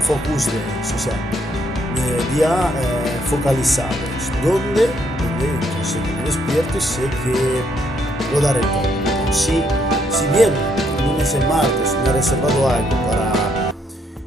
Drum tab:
CC |--------|--------|--------|--------|
RD |--------|--------|--------|--------|
HH |xxxxxxxx|xxxxxxxx|xxxxxxxx|xxxxxxxx|
SD |--o---o-|--o---o-|--o---o-|--o---o-|
BD |-o--oo-o|oo--oo-o|-o--o--o|oo--oo-o|

CC |--------|x-------|--------|--------|
RD |--------|-xxxxxxx|xxxxxxxx|xxxxxxxx|
HH |xxxxxxxx|-------o|p------o|p------o|
SD |--o---o-|--o---o-|--o---o-|--o---o-|
BD |-o--oo-o|oo-ooo--|---ooo--|oo-ooo--|